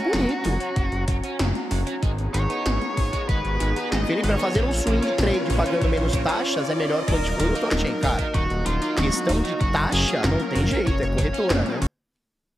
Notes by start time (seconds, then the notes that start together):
Already playing: C#4 F#4 A#5, riser
0.13 F#1 C#3 F#3, snare, closed hi-hat
0.29 closed hi-hat
0.45 F#1 C#3 F#4, open hi-hat
0.60 F#3 C#4, closed hi-hat
0.76 F#1 C#3 F#3, kick, closed hi-hat
0.92 F#1, closed hi-hat
1.08 F#1 C#3 F#3, kick, closed hi-hat
1.24 C#4, closed hi-hat
1.39 F#1 C#3 F#3, snare, closed hi-hat
1.55 closed hi-hat
1.71 F#1 C#3 F#4, open hi-hat
1.87 F#3 C#4, closed hi-hat
2.03 G#1 D#3 G#3 B3 G#4, kick, closed hi-hat
2.18 closed hi-hat
2.34 G#1 D#3 G#3 C#5, closed hi-hat
2.50 B3 D#4, closed hi-hat
2.66 G#1 D#3 G#3, snare, closed hi-hat
2.82 closed hi-hat
2.97 G#1 D#3 G#4, kick, open hi-hat
3.13 G#3 B3, kick, closed hi-hat
3.29 G#1 D#3 G#3 B4, kick, closed hi-hat
3.45 G#1, closed hi-hat
3.60 G#1 D#3 G#3, closed hi-hat
3.76 B3 D#4, closed hi-hat
3.92 G#1 D#3 G#3 D#5, snare, closed hi-hat
4.08 closed hi-hat
4.23 G#1 D#3 G#4 C#5, open hi-hat
4.39 G#3 B3, closed hi-hat
4.55 A#1 A#2 C#3 C#4 F4, kick, closed hi-hat
4.71 closed hi-hat
4.87 A#1 A#2 C#3, closed hi-hat
5.02 F3 C#4, closed hi-hat
5.18 A#1 A#2 C#3, snare, closed hi-hat
5.34 closed hi-hat
5.50 A#1 C#3 A#3, open hi-hat
5.66 A#2 C#4, closed hi-hat
5.81 A#1 A#2 C#3, kick, closed hi-hat
5.97 A#1, closed hi-hat
6.13 A#1 A#2 C#3, kick, closed hi-hat
6.29 F3 C#4, closed hi-hat
7.08 D#1 D#3 F#3 A#3 D#4 A#4, kick, closed hi-hat, crash
7.24 closed hi-hat
7.39 D#1 D#3 A#4, closed hi-hat
7.55 A#3 D#4, closed hi-hat
7.71 D#1 D#3, snare, clap, closed hi-hat
7.87 closed hi-hat
8.03 D#1 D#3 D#4, kick, open hi-hat
8.18 D#3 D#4, kick, closed hi-hat
8.34 D#1 D#3 F#4, kick, closed hi-hat
8.50 D#1, closed hi-hat
8.66 D#1 D#3 F4, closed hi-hat
8.81 A#3 D#4, closed hi-hat
8.97 D#1 D#3 F#4, snare, clap, closed hi-hat
9.13 closed hi-hat
9.29 D#1 D#3 D#4, open hi-hat
9.44 D#3 D#4, closed hi-hat
9.60 F#1 C#3 F#3 C#4 F#4, kick, closed hi-hat
9.77 closed hi-hat
9.92 F#1 C#3 F#3 G#4, closed hi-hat
10.08 C#4, closed hi-hat
10.23 F#1 C#3 F#3 A#4, snare, clap, closed hi-hat
10.40 closed hi-hat
10.55 F#1 C#3 F#4, open hi-hat
10.70 F#3 C#4, kick, closed hi-hat
10.86 F#1 C#3 F#3 C#5, kick, closed hi-hat
11.03 F#1, closed hi-hat
11.18 F#1 C#3 F#3, kick, closed hi-hat
11.34 C#4, closed hi-hat
11.50 F#1 C#3 F#3, snare, clap, closed hi-hat
11.66 closed hi-hat
11.81 F#1 C#3 F#4, open hi-hat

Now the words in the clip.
bonito. Felipe, para fazer um swing trade pagando menos taxas, é melhor Quantifure ou Torchain? Cara, questão de taxa não tem jeito, é corretora, né?